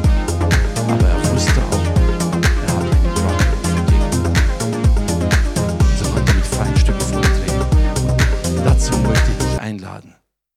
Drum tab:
CC |----------------|----------------|----------------|x---------------|
RD |x---x---x---x---|x---x---x---x---|x---x---x---x---|x---x---x---x---|
HH |--o---o---o-o-o-|--o---o---o---o-|--o---o---o-o-o-|--o---o---o---o-|
SH |x-xxx-xxx-xxx-xx|x-xxx-xxx-xxx-xx|xxxxx-xxxxxxxxxx|x-xxx-xxx-xxx-xx|
CP |----x-------x---|----x-------x---|----x-------x---|----x-------x---|
SD |--r--r--r--r--r-|-r--r--r--r--r--|r--r--r--r--r--r|r--r--r--r--r--r|
T2 |----o-----o-----|o-----o-----o---|--o-----o-----o-|--o-----o-----o-|
BD |o---o---o---o---|o---o---o---o---|o---o---o---o---|o---o---o---o---|

CC |----------------|
RD |x---x---x---x---|
HH |--o---o---o-o-o-|
SH |x-xxx-xxx-xxx-xx|
CP |----x-------x---|
SD |--r--r--r--r--r-|
T2 |----o-----o-----|
BD |o---o---o---o---|